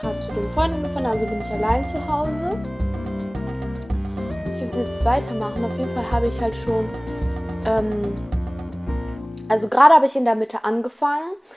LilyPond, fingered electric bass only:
\new Staff \with { instrumentName = "Fingered electric bass" } { \clef bass \time 4/4 \key bes \major \tempo 4 = 108 bes,,8 bes,,8 f,4 bes,,4 f,8. bes,,16 | c,8 c,8 g,4 c,4 g,8. e,16 | f,8 f,8 c,4 f,4 c,8. c,16 | bes,,8 bes,,8 f,4 bes,,4 f,8. f,16 |
bes,,8 r2. r8 | }